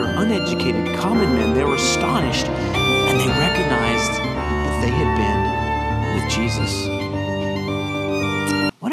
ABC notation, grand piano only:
X:1
M:4/4
L:1/16
Q:1/4=110
K:Gm
V:1 name="Grand piano" clef=bass
F,, =B, D F, F,, B, D F, E,, C E E, E,, C E E, | C,, C E G,, C,, C E G,, C,, A, E C, C,, A, E C, | D,, A, D A,, D,, A, D A,, D,, A, D A,, D,, A, D A,, | G,, G, D D, G,, G, D D, G,, G, D D, G,, G, D D, |]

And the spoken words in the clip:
were uneducated common men, they were astonished and they recognized that they had been with Jesus." What